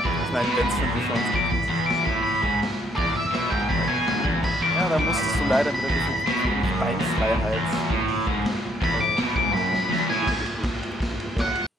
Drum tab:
CC |--------|--------|--------|x-------|
RD |--------|--------|--------|--------|
HH |o-o-o-o-|o-o-o-o-|o-o-o-o-|--o-o-o-|
SD |--o---o-|--o---o-|--o---o-|--o---o-|
BD |o--oo--o|o--o-o--|o--oo--o|o--o-o--|

CC |--------|--------|--------|x-------|
RD |--------|--------|--------|-xxxxxxx|
HH |o-o-o-o-|o-o-o-o-|o-o-----|--------|
SD |--o---o-|--o---o-|--o-oooo|o-o-o-o-|
BD |o--oo--o|o--o-o--|o--o----|o-o-o-o-|